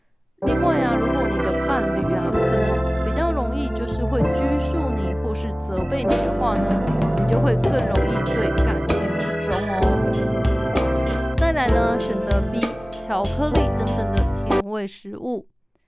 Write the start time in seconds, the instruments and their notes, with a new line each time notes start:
0.42 upright piano C3 G3 C4
0.46 upright bass C2, tonewheel organ E3 C4 D4 E4 G4 C5, french horn section G3 C4 E5, upright piano E4 B4
1.33 tonewheel organ C5
1.38 tonewheel organ E4 G4 B4
2.02 upright bass B1
2.30 upright bass C2, upright piano C3 A3 E4 F4, tonewheel organ F3 G3 A3 A4 E5
2.35 french horn section F3 A3, tonewheel organ C4, upright piano B4
2.44 upright piano C5
3.28 tonewheel organ A3 F4
3.91 upright bass C2
4.18 upright bass D2, upright piano D3 A3 D4, french horn section D4
4.23 tonewheel organ F3 C4 E5, upright piano E4 C5
4.29 upright piano F4
5.76 upright bass F1, tonewheel organ F3 C4 E5
6.04 upright piano G3 D4
6.08 upright bass G1, upright piano G2 F4 B4, tonewheel organ F3 A3 B3, french horn section G3, snare
6.56 high tom
6.71 high tom
6.87 mid tom
7.02 mid tom
7.18 mid tom
7.33 upright piano F4 D5, mid tom
7.64 upright bass B1, upright piano G4 E5, floor tom
7.79 upright piano F4 D5, floor tom
7.94 upright bass C2, upright piano C3 G3 C4 D#4 B4, tonewheel organ D3 E3 E4 G4 B4 C5, french horn section G3 C4 E5, kick, closed hi-hat
8.02 upright piano E4
8.26 closed hi-hat
8.58 kick, closed hi-hat
8.87 upright bass E2, tonewheel organ D3 G#3 B3 G#4 B4 E5, upright piano E3 F3 D4 E4 B4, french horn section G#3 D4, cross-stick, closed hi-hat
8.93 upright piano G#3
9.19 tonewheel organ E5, closed hi-hat
9.50 upright bass G#1, tonewheel organ D5, closed hi-hat
9.79 upright bass A1, upright piano A2 A3 E4 G4, tonewheel organ B2 C3 G3 E4 G4 C5, kick, closed hi-hat
9.83 french horn section G3 A3 C5, upright piano C5
10.13 closed hi-hat
10.45 kick, closed hi-hat
10.73 upright bass C2, upright piano C3 A#3 D4 G4 C5, tonewheel organ D3 E3, closed hi-hat
10.77 tonewheel organ A#3, french horn section A#3, upright piano E4, cross-stick
11.07 cross-stick, closed hi-hat
11.38 upright bass G1, kick, closed hi-hat
11.65 upright piano A3 E4, kick, closed hi-hat
11.69 upright bass F1, french horn section F3 A3, tonewheel organ F3 G3 A3, upright piano F4 C5
12.00 closed hi-hat
12.31 kick, closed hi-hat
12.62 cross-stick, closed hi-hat
12.93 closed hi-hat
13.24 upright bass F1, closed hi-hat
13.51 upright bass G1, upright piano G2 B3 D4, closed hi-hat
13.55 french horn section D3 G3 B3 D4, tonewheel organ D3 G3 B3, upright piano G4 D5, kick
13.87 closed hi-hat
14.18 kick, closed hi-hat
14.50 clean electric guitar B3 G4, horn section B3 D4 G4, snare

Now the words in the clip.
另外啊，如果你的伴侣啊，可能比较容易就是会拘束你或是责备你的话呢，你就会更容易对感情不忠哦。再来呢，选择 B 巧克力等等的甜味食物。